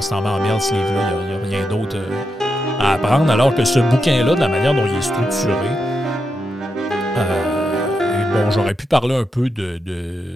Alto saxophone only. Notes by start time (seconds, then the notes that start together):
Already playing: G4
2.40 G#4
2.82 G4
2.97 D#4
3.39 G4
3.49 F4
3.92 D#4
3.99 D4
4.07 D#4
4.35 G4
5.05 F4
5.10 F4 G4
5.22 D#4
5.62 F4
6.05 D4
6.91 G#4
7.29 G4
7.43 D#4
7.87 G4
8.00 F4
8.43 D#4
8.56 F4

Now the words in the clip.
c'est en merde ce livre-là, il n'y a, rien d'autre euh, à apprendre, alors que ce bouquin-là, de la manière dont il est structuré, euh, et bon, j'aurais pu parler un peu de,